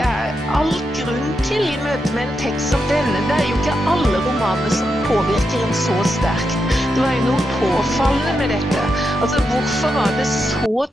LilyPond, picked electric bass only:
\new Staff \with { instrumentName = "Picked electric bass" } { \clef bass \time 4/4 \key d \dorian \tempo 4 = 90 d,4 d,8 d,8 c8 d,8 d,8 d,8 | \key g \major g,,8 g,,8 g,,4 d,8 d,8 d,8 aes,,8 | a,,8 a,,8 a,,8 a,,8 c,8 c,8 c,8 fis,,8 | g,,8 g,,8 g,,4 d,8 d,8 d,8 g,,8 | }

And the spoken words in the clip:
er all grunn til i møte med en tekst som denne. Det er jo ikke alle romaner som påvirker en så sterkt. Det var jo noe påfallende med dette. Altså, Hvorfor var det så